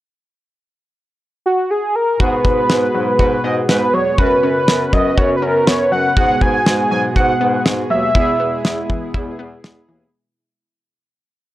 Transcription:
1.46 analog synth lead F#4
1.71 analog synth lead G#4
1.95 analog synth lead A#4
2.20 bass clarinet G#2, analog synth pad B2 G#3 F#4, analog polysynth B3 F#4 G#4, synth pluck F#4, analog synth lead B4, kick
2.45 bass clarinet G#2, synth pluck B3, kick
2.70 bass clarinet G#2, synth pluck G#3, snare
2.94 bass clarinet G#2, synth pluck F#3
3.19 bass clarinet G#2, synth pluck F#4, analog synth lead B4, kick
3.44 bass clarinet G#2, synth pluck B3, analog synth lead D#5
3.69 bass clarinet G#2, synth pluck G#3, analog synth lead B4, snare
3.94 bass clarinet E2, synth pluck F#3, analog synth lead C#5
4.18 bass clarinet F#2, analog synth pad C#3 B3 F#4, analog polysynth C#4 F#4 B4, synth pluck F#4, analog synth lead B4, kick
4.43 bass clarinet F#2, synth pluck C#4
4.68 bass clarinet F#2, synth pluck B3, snare
4.93 bass clarinet F#2, synth pluck F#3, analog synth lead D#5, kick
5.17 bass clarinet F#2, synth pluck F#4, analog synth lead C#5, kick
5.36 analog synth lead B4
5.42 bass clarinet F#2, synth pluck C#4, analog synth lead A#4
5.67 bass clarinet F#2, synth pluck B3, analog synth lead C#5, snare
5.92 bass clarinet F#2, synth pluck F#3, analog synth lead F#5
6.17 bass clarinet G#2, analog synth pad B2 G#3, analog polysynth B3 F#4 G#4, synth pluck F#4, analog synth lead F#5, kick
6.41 bass clarinet G#2, synth pluck B3, analog synth lead G#5, kick
6.66 bass clarinet G#2, synth pluck G#3, snare
6.91 bass clarinet G#2, synth pluck F#3, analog synth lead G#5
7.16 bass clarinet G#2, synth pluck F#4, analog synth lead F#5, kick
7.41 bass clarinet G#2, synth pluck B3
7.65 bass clarinet G#2, synth pluck G#3, snare
7.90 bass clarinet D#2, synth pluck F#3, analog synth lead E5
8.15 bass clarinet E2, analog synth pad G#3 E4, analog polysynth B3 E4 G#4, synth pluck E4, kick
8.40 bass clarinet E2, synth pluck B3
8.65 bass clarinet E2, synth pluck G#3, snare
8.89 synth pluck E3, kick
9.14 bass clarinet E2, synth pluck E4, kick
9.39 bass clarinet E2, synth pluck B3
9.64 bass clarinet E2, synth pluck G#3, snare
9.89 bass clarinet D#2, synth pluck E3

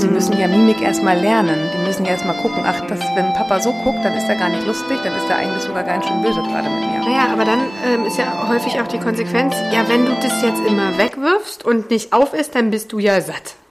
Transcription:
Already playing: clean electric guitar A2 G3
0.14 clean electric guitar C4
0.32 clean electric guitar G3, lead electric guitar D5
0.52 clean electric guitar E4, lead electric guitar E5
0.72 clean electric guitar E3
0.91 clean electric guitar C4
1.10 clean electric guitar G3, lead electric guitar C5
1.30 clean electric guitar E4
1.48 clean electric guitar G2, lead electric guitar D5
1.67 clean electric guitar B3
1.86 clean electric guitar F3, lead electric guitar D5
2.05 clean electric guitar F4, lead electric guitar F5
2.26 clean electric guitar D3
2.44 clean electric guitar B3
2.64 clean electric guitar F3
2.83 clean electric guitar F3
3.01 clean electric guitar F3, lead electric guitar G5
3.21 clean electric guitar C4
3.40 clean electric guitar A3
3.58 lead electric guitar F5
3.79 clean electric guitar A3
3.98 clean electric guitar C4, lead electric guitar E5
4.17 clean electric guitar A3, lead electric guitar E5
4.37 clean electric guitar E4
4.54 clean electric guitar C3, lead electric guitar B4
4.74 clean electric guitar B3
4.93 clean electric guitar G3
5.12 clean electric guitar E4
5.32 clean electric guitar G3
5.51 clean electric guitar B3
5.69 clean electric guitar G3
5.89 clean electric guitar E4
6.07 clean electric guitar A2, lead electric guitar G5
6.26 clean electric guitar C4, lead electric guitar C6
6.45 clean electric guitar G3, lead electric guitar A5
6.65 clean electric guitar E4, lead electric guitar E5
6.83 clean electric guitar E3, lead electric guitar G5
7.02 clean electric guitar C4, lead electric guitar B5
7.22 clean electric guitar G3, lead electric guitar A5
7.41 clean electric guitar D4, lead electric guitar B5
7.52 clean electric guitar E4
7.60 clean electric guitar G2, lead electric guitar A5
7.81 clean electric guitar B3
8.00 clean electric guitar F3
8.19 clean electric guitar F4
8.37 clean electric guitar D3
8.56 clean electric guitar B3
8.75 clean electric guitar F3
8.95 clean electric guitar F3
9.14 clean electric guitar F3
9.33 clean electric guitar C4
9.52 clean electric guitar A3, lead electric guitar D5
9.71 clean electric guitar E4, lead electric guitar C5
9.90 clean electric guitar A3, lead electric guitar D5
10.09 clean electric guitar C4, lead electric guitar E5
10.29 clean electric guitar A3, lead electric guitar F5
10.48 clean electric guitar E4, lead electric guitar A5
10.67 clean electric guitar C3, lead electric guitar E5
10.86 clean electric guitar B3

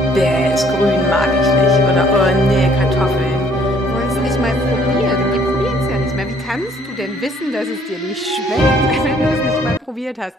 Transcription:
Already playing: double bass section C2, cello section C3, viola section C4, clarinet D#5, violin section D#5 G5 C6 G6
1.00 clarinet D5
1.63 music box G#4
2.26 clarinet C5
2.89 clarinet F#4
3.51 double bass section C2, cello section C3, viola section B3, clarinet G4, violin section D5 G5 B6, riser
4.15 clarinet G#4, violin section C7
4.79 clarinet G4
5.11 music box G4 F#6
8.26 violin section G#5
8.57 double bass section C2, cello section C3, viola section D#4 C5, violin section G5, taiko, impact
8.89 music box B5
9.21 violin section D#5, taiko
9.54 music box C5 D6
9.68 taiko

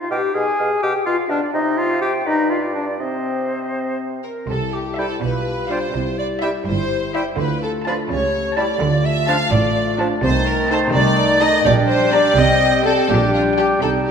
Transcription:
Already playing: clarinet F4, flute F5
0.10 bassoon B2, french horn section G4, clarinet G4, oboe F5, flute G5
0.33 bassoon B2, french horn section G#4, clarinet G#4, oboe F5, flute G#5
0.59 bassoon B2, oboe F5
0.82 bassoon B2, french horn section G4, clarinet G4, oboe F5, flute G5
1.05 bassoon B2, french horn section F4, clarinet F4, flute F5, oboe F5
1.29 bassoon B2, french horn section D4, clarinet D4, flute D5, oboe F5
1.54 bassoon C3, clarinet D#4, french horn section D#4, flute D#5, oboe D#5
1.77 french horn section F4, clarinet F4, flute F5
1.90 oboe C5
2.01 clarinet G4, french horn section G4, flute G5
2.25 bassoon G2, clarinet D#4, french horn section D#4, oboe B4, flute D#5
2.50 clarinet F4, french horn section F4, flute F5
2.63 oboe D5
2.74 clarinet D4, french horn section D4, flute D5
2.99 bassoon C3, french horn section C4, clarinet C4, flute C5, oboe D#5
4.24 violin section A#4, flute A#4
4.48 double bass section C2, cello section C3, french horn section G3 E4, flute A4, violin section A4
4.73 flute G4, violin section G4
4.97 bassoon G3, clarinet E4, viola section E4 C5, flute A4, violin section A4 E5, oboe G5
5.21 double bass section B1, cello section B2, french horn section G3 F4, flute B4, violin section B4
5.69 bassoon G3, viola section D4 G4, clarinet F4, violin section C5 F5, flute C5, oboe G5
5.94 double bass section C2, cello section C3, french horn section G3 E4
6.18 flute D5, violin section D5
6.42 bassoon G3, clarinet E4, viola section E4 G4, violin section E5, flute E5, oboe G5
6.66 double bass section G1, cello section G2, french horn section G3 E4, violin section C5, flute C5
7.14 bassoon G3, clarinet E4, viola section E4 G4, flute C5, violin section C5 E5, oboe G5
7.38 double bass section D2, cello section D3, french horn section A3 F4, flute B4, violin section B4
7.62 flute A4, violin section A4
7.85 bassoon F3, viola section D4 F4, clarinet F4, flute B4, violin section B4 A5, oboe A5
8.09 double bass section C#2, cello section C#3, french horn section A3 G4, flute C#5, violin section C#5
8.56 bassoon G3, clarinet E4, viola section E4 G4, flute D5, violin section D5 A5, oboe A5
8.80 double bass section D2, cello section D3, french horn section A3 F4
9.05 flute E5, violin section E5
9.28 bassoon F3, clarinet D4, viola section D4 F4, violin section F5 A5, flute F5, oboe A5
9.51 double bass section A1, cello section A2, french horn section A3 F4, violin section D5, flute D5
9.99 bassoon F3, clarinet D4, viola section D4 F4, oboe A5, violin section A5
10.23 double bass section C2, cello section C3, bassoon D#3, french horn section A3 D#4, clarinet D#4, flute C5, violin section C5, oboe A5
10.47 violin section A#4, flute A#4
10.70 viola section D#4 A4, flute C5, violin section C5 A5
10.94 double bass section C2, cello section C3, flute D5, violin section D5
11.41 viola section D#4 A4, violin section D#5 A5, flute D#5
11.64 double bass section A#1, cello section A#2, french horn section G3 D4, bassoon G3, clarinet D4, violin section D5, flute D5, oboe G5
11.88 violin section C5, flute C5
12.13 viola section D4 G4, violin section D5 A#5, flute D5
12.36 double bass section C2, cello section C3, french horn section G3 C4, clarinet C4, flute D#5, violin section D#5
12.85 viola section C4 G4, flute A4, violin section A4 G5
13.09 double bass section A#1, cello section A#2, bassoon G3, french horn section G3 D4, clarinet D4, flute G4, violin section G4, oboe G5
13.34 violin section F4, flute F4
13.57 viola section D4 G4, violin section G4 G5, flute G4
13.82 double bass section C2, cello section C3, bassoon G3, french horn section G3 D#4, clarinet D#4, violin section A4, flute A4, oboe G5
14.07 violin section G4, flute G4

